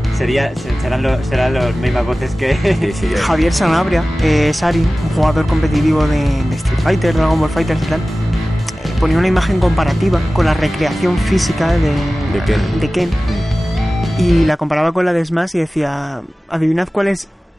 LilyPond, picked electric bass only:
\new Staff \with { instrumentName = "Picked electric bass" } { \clef bass \time 4/4 \key a \minor \tempo 4 = 116 a,,16 a,,16 a,,16 r8 d,16 a,,8 a,,16 a,,16 a,,16 a,,8 a,,16 g,16 a,,16 | a,,8 r16 a,,16 a,,16 r16 a,,16 a,16 c,8 e,16 d,8. e,8 | a,,16 a,,16 r8 a,,16 c,16 a,,16 a,,16 a,,16 a,,16 dis,16 a,,16 a,,16 a,,16 e,16 a,,16 | r16 a,,16 r16 a,,16 a,,16 a,,16 a,,16 d,16 a,,16 a,,16 a,,16 a,,16 c,16 a,,16 a,,16 a,,16 |
a,,16 a,,16 r8 a,,16 c,16 a,,16 a,,16 a,,16 a,,16 dis,16 a,,16 a,,16 a,,16 e,16 a,,16 | g,,8 g,4 a,16 a,,16 d,8 a,,16 c,16 g,,4 | a,,16 a,,16 a,,16 r8 d,16 a,,8 a,,16 a,,16 a,,16 a,,8 a,,16 g,16 a,,16 | }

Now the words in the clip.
Sería se- serán los serán los mismas voces que Sí, sí. Javier Sanabria, eh, Sarin, un jugador competitivo de, de Street Fighter, Dragon Ball Fighters y tal, eh, ponía una imagen comparativa con la recreación física de, De Ken. de Ken Mm. y la comparaba con la de Smash y decía, adivinad cuál es